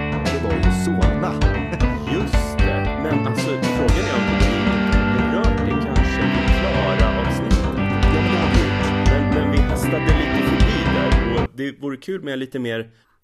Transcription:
Already playing: picked electric bass D2, clean electric guitar D3 D4
0.00 overdriven electric guitar A3 D4 F#4
0.12 floor tom
0.25 picked electric bass E2, clean electric guitar E3 E4, snare
0.50 overdriven electric guitar A3 D4 F#4, floor tom
0.63 picked electric bass F#2, clean electric guitar F#3 F#4, kick
1.01 picked electric bass D2, clean electric guitar D3 D4, kick, floor tom
1.41 picked electric bass G2, clean electric guitar G3 G4, kick, floor tom
1.54 picked electric bass D2, clean electric guitar D3, overdriven electric guitar A3 D4 F#4, mid tom
1.80 picked electric bass B2, clean electric guitar B3, kick, floor tom
1.84 clean electric guitar B4
1.93 picked electric bass D2, clean electric guitar D3
2.07 overdriven electric guitar A3 D4 F#4, mid tom
2.20 floor tom, mid tom
2.33 picked electric bass D2, clean electric guitar D3 D4, kick
2.58 picked electric bass G2, clean electric guitar G3 G4, overdriven electric guitar A3 D4 F#4, kick, floor tom
2.85 picked electric bass D2, clean electric guitar D3 D4, kick
3.10 picked electric bass A2, clean electric guitar A3 A4, mid tom
3.24 mid tom
3.37 picked electric bass C3, clean electric guitar C4 C5, snare
3.62 picked electric bass B2, overdriven electric guitar A3 D4 F#4, clean electric guitar B3 B4, snare
3.75 floor tom
3.88 picked electric bass G2, clean electric guitar G2, overdriven electric guitar A#3 D4 G4, kick, floor tom, crash
4.15 clean electric guitar G3, picked electric bass G3
4.27 floor tom
4.40 picked electric bass G2, clean electric guitar A#3, kick, snare
4.66 picked electric bass G3, clean electric guitar G3, floor tom
4.92 picked electric bass G2, clean electric guitar D4, kick
5.18 picked electric bass G3, clean electric guitar G3, floor tom
5.44 picked electric bass G2, clean electric guitar A#3, kick
5.58 floor tom
5.70 picked electric bass D2, clean electric guitar G4, mid tom
5.96 picked electric bass C2, clean electric guitar C3, overdriven electric guitar E3 C4 E4 G4, kick, floor tom
6.21 picked electric bass C3, clean electric guitar G3, mid tom
6.34 floor tom, mid tom
6.48 picked electric bass C2, clean electric guitar C4, kick
6.74 picked electric bass C3, clean electric guitar G3, floor tom
6.99 picked electric bass C2, clean electric guitar E4, kick
7.25 picked electric bass C3, clean electric guitar G3, floor tom
7.51 picked electric bass C2, clean electric guitar C4, kick, snare
7.64 floor tom
7.77 picked electric bass G1, clean electric guitar G3, overdriven electric guitar B3 D4 G4, mid tom
7.90 mid tom
8.03 picked electric bass G1, clean electric guitar G3, kick, floor tom
8.29 picked electric bass G2, clean electric guitar G3
8.42 floor tom
8.54 picked electric bass G1, clean electric guitar B3, kick, snare
8.79 picked electric bass G2, clean electric guitar G3, floor tom
9.06 picked electric bass G1, clean electric guitar D4, kick
9.30 picked electric bass G2, clean electric guitar G3, floor tom
9.57 picked electric bass B1, clean electric guitar B3, kick
9.69 floor tom
9.82 picked electric bass C2, clean electric guitar C3, overdriven electric guitar E3 C4 E4 G4, mid tom
10.09 picked electric bass C2, clean electric guitar C3, kick, floor tom
10.33 picked electric bass C3, clean electric guitar G3, mid tom
10.47 floor tom, mid tom
10.60 picked electric bass C2, clean electric guitar C4, kick
10.85 picked electric bass C3, clean electric guitar G3, floor tom
11.12 picked electric bass C2, clean electric guitar E4, kick
11.37 picked electric bass B1, clean electric guitar G3, floor tom

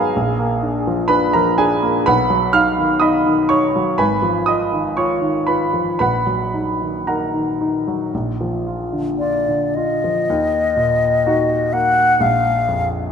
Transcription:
Already playing: grand piano G#1 F#3 B3 D#4 G#4 A#4 B4 C#5 D#5 F5 G#5 A#5 B5 C#6
0.16 grand piano A#1
0.39 grand piano A#3
0.63 grand piano D4
0.87 grand piano F3
1.08 grand piano D4 B4 B5
1.33 grand piano F3 A#4 A#5
1.58 grand piano D4 G#4 G#5
1.82 grand piano A#3
2.06 grand piano B1 B4 F#5 B5
2.30 grand piano F#3
2.53 grand piano D#4 F5 F6
2.79 grand piano D#3
3.00 grand piano D#4 D#5 B5 D#6
3.26 grand piano D#3
3.49 grand piano D#4 C#5 C#6
3.76 grand piano F#3
3.98 grand piano G#1 B4 G#5 B5
4.22 grand piano F3
4.46 grand piano F4 D#5 D#6
4.72 grand piano D#3
4.97 grand piano F4 C#5 C#6
5.21 grand piano D#3
5.47 grand piano F4 B4 B5
5.73 grand piano F3
5.99 grand piano A#1 B4 F#5 B5
6.26 grand piano F#3
6.54 grand piano D#4
6.82 grand piano D#3
7.07 grand piano D#4 A#4 F#5 A#5
7.34 grand piano D#3
7.61 grand piano D#4
7.87 grand piano F#3
8.14 grand piano A#1
8.41 grand piano F3
8.67 grand piano F4
8.93 grand piano D3
9.19 grand piano F4, flute D5
9.48 grand piano D3
9.75 grand piano F4, flute D#5
10.04 grand piano F3
10.29 grand piano D#2
10.76 grand piano A#2
11.26 grand piano D#4 F#4
11.73 grand piano A#3, flute F#5
12.20 grand piano A#1, flute F5
12.68 grand piano F2

